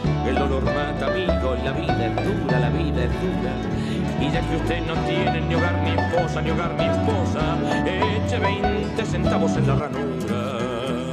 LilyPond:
<<
  \new Staff \with { instrumentName = "Five-string banjo" } { \time 4/4 \key b \phrygian \tempo 4 = 98 r8 fis''8 \tuplet 3/2 { d''4 d''8 } e''4 fis''8 g''8 | a''4 r2. | r8 fis''8 \tuplet 3/2 { a''4 a''8 } fis''4 e''8 r8 | r8 a''8 \tuplet 3/2 { b''4 b''8 } fis''4 e''8 r8 | }
  \new Staff \with { instrumentName = "Twelve-string acoustic guitar" } { \time 4/4 \key b \phrygian <d a e' fis'>8. <a e' fis'>16 <d a e' fis'>8 <d a e' fis'>16 <a e' fis'>8 <a e' fis'>16 <d a e' fis'>8 <d a e' fis'>8 <d a e' fis'>16 <a e' fis'>16 | <d a e' fis'>8. <a e' fis'>16 <d a e' fis'>8 <d a e' fis'>16 <a e' fis'>8 <a e' fis'>16 <d a e' fis'>8 <d a e' fis'>8 <d a e' fis'>16 <a e' fis'>16 | <d b d' fis'>8. <b d' fis'>16 <d b d' fis'>8 <d b d' fis'>16 <b d' fis'>8 <b d' fis'>16 <d b d' fis'>8 <d b d' fis'>8 <d b d' fis'>16 <b d' fis'>16 | <d b d' fis'>8. <b d' fis'>16 <d b d' fis'>8 <d b d' fis'>16 <b d' fis'>8 <b d' fis'>16 <d b d' fis'>8 <d b d' fis'>8 <e g d' e'>16 <g d' e'>16 | }
  \new Staff \with { instrumentName = "Upright bass" } { \clef bass \time 4/4 \key b \phrygian d,4 a,,4 d,8. d,16 a,,4 | d,4 a,,4 d,8. d,16 a,,4 | d,4 fis,4 d,8. d,16 fis,4 | d,4 fis,4 d,8. d,16 g,8 c,8 | }
>>